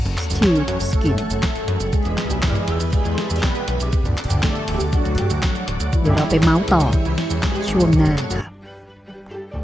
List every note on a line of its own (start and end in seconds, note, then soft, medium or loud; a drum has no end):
0.00 1.91 A4 medium
0.00 1.91 C#5 medium
0.00 1.91 F#5 medium
0.00 1.91 C#6 medium
0.00 sub drop medium
0.05 0.16 F#1 medium
0.05 closed hi-hat soft
0.05 cabasa soft
0.18 clap medium
0.18 closed hi-hat loud
0.30 0.41 F#1 medium
0.30 closed hi-hat soft
0.30 cabasa medium
0.43 0.90 C#4 medium
0.43 0.90 C#5 loud
0.43 kick loud
0.43 snare loud
0.43 clap medium
0.43 closed hi-hat medium
0.43 cabasa soft
0.56 closed hi-hat soft
0.56 cabasa soft
0.68 0.78 F#2 medium
0.68 closed hi-hat loud
0.80 0.91 F#1 medium
0.80 closed hi-hat soft
0.80 cabasa medium
0.93 1.89 A3 medium
0.93 1.96 A4 loud
0.93 kick loud
0.93 closed hi-hat medium
0.93 cabasa soft
1.05 1.16 F#1 medium
1.05 closed hi-hat soft
1.05 cabasa soft
1.18 closed hi-hat medium
1.30 1.41 F#1 medium
1.30 closed hi-hat soft
1.30 cabasa medium
1.43 kick loud
1.43 snare loud
1.43 clap medium
1.43 closed hi-hat medium
1.43 cabasa soft
1.55 closed hi-hat soft
1.55 cabasa soft
1.68 1.79 F#2 loud
1.68 closed hi-hat loud
1.80 1.91 F#1 medium
1.80 closed hi-hat soft
1.80 cabasa medium
1.93 2.40 G#3 medium
1.93 2.39 G#4 loud
1.93 3.91 G#4 medium
1.93 3.91 B4 medium
1.93 3.91 E5 medium
1.93 3.91 B5 loud
1.93 kick loud
1.93 closed hi-hat medium
1.93 cabasa soft
2.05 2.16 E1 medium
2.05 closed hi-hat soft
2.05 cabasa soft
2.18 snare medium
2.18 clap medium
2.18 closed hi-hat loud
2.30 2.41 B1 medium
2.30 closed hi-hat soft
2.30 cabasa medium
2.43 2.90 G#3 medium
2.43 2.92 G#4 medium
2.43 kick loud
2.43 snare loud
2.43 clap medium
2.43 closed hi-hat medium
2.43 cabasa soft
2.55 closed hi-hat soft
2.55 cabasa soft
2.68 2.79 E2 medium
2.68 closed hi-hat loud
2.80 2.91 E2 medium
2.80 closed hi-hat soft
2.80 cabasa medium
2.93 3.40 G#3 medium
2.93 3.44 G#4 medium
2.93 kick loud
2.93 closed hi-hat medium
2.93 cabasa soft
3.05 3.16 E2 medium
3.05 closed hi-hat soft
3.05 cabasa soft
3.18 snare medium
3.18 closed hi-hat medium
3.30 3.41 E2 medium
3.30 closed hi-hat soft
3.30 cabasa medium
3.43 3.78 B3 medium
3.43 3.78 B4 medium
3.43 kick loud
3.43 snare loud
3.43 clap medium
3.43 closed hi-hat medium
3.43 cabasa soft
3.55 closed hi-hat soft
3.55 cabasa soft
3.68 3.79 B1 medium
3.68 closed hi-hat loud
3.80 3.91 B1 medium
3.80 closed hi-hat soft
3.80 cabasa medium
3.93 5.91 A4 medium
3.93 5.91 D5 medium
3.93 5.91 F#5 medium
3.93 5.91 D6 medium
3.93 kick loud
3.93 closed hi-hat medium
3.93 cabasa soft
4.05 4.16 D2 medium
4.05 closed hi-hat soft
4.05 cabasa soft
4.18 clap medium
4.18 closed hi-hat medium
4.30 4.41 D2 medium
4.30 closed hi-hat soft
4.30 cabasa medium
4.43 4.90 A3 medium
4.43 4.94 A4 loud
4.43 kick loud
4.43 snare loud
4.43 clap medium
4.43 closed hi-hat medium
4.43 cabasa soft
4.55 closed hi-hat soft
4.55 cabasa soft
4.68 4.79 D1 medium
4.68 closed hi-hat medium
4.80 4.91 D2 medium
4.80 closed hi-hat soft
4.80 cabasa medium
4.93 5.89 F#3 medium
4.93 5.96 F#4 loud
4.93 kick loud
4.93 closed hi-hat medium
4.93 cabasa soft
5.05 5.16 D2 medium
5.05 closed hi-hat soft
5.05 cabasa soft
5.18 closed hi-hat medium
5.30 5.41 D2 medium
5.30 closed hi-hat soft
5.30 cabasa medium
5.43 kick loud
5.43 snare loud
5.43 clap medium
5.43 closed hi-hat medium
5.43 cabasa soft
5.55 closed hi-hat soft
5.55 cabasa soft
5.68 5.78 D1 loud
5.68 closed hi-hat medium
5.80 5.91 D2 medium
5.80 closed hi-hat soft
5.80 cabasa medium
5.93 6.40 E3 medium
5.93 6.42 E4 loud
5.93 7.91 G#4 medium
5.93 7.91 C#5 medium
5.93 7.91 E5 medium
5.93 8.41 C#6 medium
5.93 kick loud
5.93 closed hi-hat medium
5.93 cabasa soft
6.05 6.16 C#2 medium
6.05 closed hi-hat soft
6.05 cabasa soft
6.18 snare medium
6.18 clap medium
6.18 closed hi-hat loud
6.30 6.41 G#1 medium
6.30 closed hi-hat soft
6.30 cabasa medium
6.43 6.90 E3 medium
6.43 6.92 E4 medium
6.43 kick loud
6.43 snare loud
6.43 clap medium
6.43 closed hi-hat medium
6.43 cabasa soft
6.55 closed hi-hat soft
6.55 cabasa soft
6.68 6.79 C#2 medium
6.68 closed hi-hat medium
6.80 6.91 C#2 medium
6.80 closed hi-hat soft
6.80 cabasa medium
6.93 7.40 E3 medium
6.93 7.40 E4 medium
6.93 kick loud
6.93 closed hi-hat medium
6.93 cabasa soft
7.05 7.16 C#2 medium
7.05 closed hi-hat soft
7.05 cabasa soft
7.18 snare medium
7.18 closed hi-hat medium
7.30 7.41 E2 medium
7.30 closed hi-hat soft
7.30 cabasa medium
7.43 7.78 G#3 medium
7.43 7.78 G#4 medium
7.43 kick loud
7.43 snare loud
7.43 clap medium
7.43 closed hi-hat medium
7.43 cabasa soft
7.55 closed hi-hat soft
7.55 cabasa soft
7.68 7.79 G#1 loud
7.68 closed hi-hat medium
7.80 7.91 G#1 medium
7.80 closed hi-hat soft
7.80 cabasa medium
7.93 8.01 F#3 medium
7.93 8.41 A4 medium
7.93 8.41 C#5 medium
7.93 8.41 F#5 medium
7.93 kick loud
7.93 closed hi-hat medium
7.93 cabasa soft
8.05 8.16 F#1 medium
8.05 8.10 C#4 medium
8.05 closed hi-hat soft
8.05 cabasa soft
8.18 8.23 F#3 medium
8.18 clap medium
8.18 closed hi-hat medium
8.30 8.41 F#1 medium
8.30 8.39 F#4 medium
8.30 closed hi-hat soft
8.30 cabasa medium